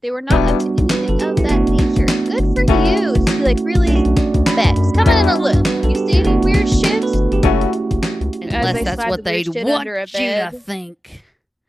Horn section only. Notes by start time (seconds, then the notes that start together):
0.30 E3 G3 B3 D4 E4
2.68 F#3 A3 C#4 E4 F#4
5.05 E3 G3 B3 D4 E4
7.43 F#3 A3 C#4 E4 F#4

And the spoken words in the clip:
they were not up to anything of that nature. Good for you. Just be like, really? Bet. Just come All right, in and come look. and look. You see Yeah. any weird shit? Unless that's what the they'd weird shit want you to think